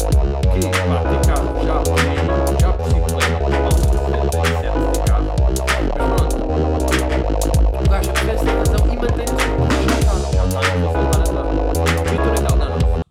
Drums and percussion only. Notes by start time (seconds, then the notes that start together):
0.12 kick, closed hi-hat
0.43 kick
0.62 closed hi-hat
0.74 clap, closed hi-hat
1.23 kick, closed hi-hat
1.36 closed hi-hat
1.85 closed hi-hat
1.98 clap, closed hi-hat
2.16 clap
2.47 closed hi-hat
2.60 kick, closed hi-hat
2.90 kick
3.09 closed hi-hat
3.22 clap, closed hi-hat
3.52 clap
3.71 kick, closed hi-hat
3.74 closed hi-hat
3.77 closed hi-hat
3.80 kick, closed hi-hat
3.83 closed hi-hat
3.88 closed hi-hat
3.93 closed hi-hat
3.97 closed hi-hat
4.14 cross-stick
4.32 closed hi-hat
4.45 clap, closed hi-hat
4.94 closed hi-hat
5.07 kick, closed hi-hat
5.38 kick
5.56 closed hi-hat
5.69 clap, closed hi-hat
6.18 kick, closed hi-hat
6.31 closed hi-hat
6.80 closed hi-hat
6.88 closed hi-hat
6.92 clap, closed hi-hat
6.99 closed hi-hat
7.11 clap
7.42 closed hi-hat
7.54 kick, closed hi-hat
7.85 kick
8.04 closed hi-hat
8.16 clap, closed hi-hat
8.47 clap
8.65 kick, closed hi-hat
8.78 kick, closed hi-hat
9.09 kick, cross-stick
9.27 closed hi-hat
9.40 clap, closed hi-hat
9.58 high tom
9.71 snare
9.89 snare, closed hi-hat
10.01 kick, closed hi-hat, crash
10.33 kick
10.51 closed hi-hat
10.63 clap
11.13 kick, closed hi-hat
11.26 closed hi-hat
11.75 closed hi-hat
11.87 clap, closed hi-hat
11.98 closed hi-hat
12.06 clap, closed hi-hat
12.37 closed hi-hat
12.49 kick, closed hi-hat
12.80 kick